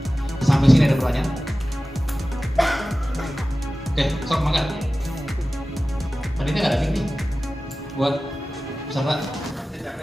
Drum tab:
HH |xxoxxxoxxxoxxxo-|xxoxxxoxxxoxxxo-|xxoxxxoxxxoxxxo-|xxoxxxoxxxoxxxo-|
CP |----x-------x---|----x-x-----x---|----x-------x---|----x-x-----x---|
SD |---r---r--------|---r---r--------|---r---r--------|---r---r--------|
BD |o---o---o---o---|o-o-o---o---o---|o---o---o---o---|o-o-o---o---o---|

HH |----------------|
CP |----------------|
SD |-------------ooo|
BD |----------------|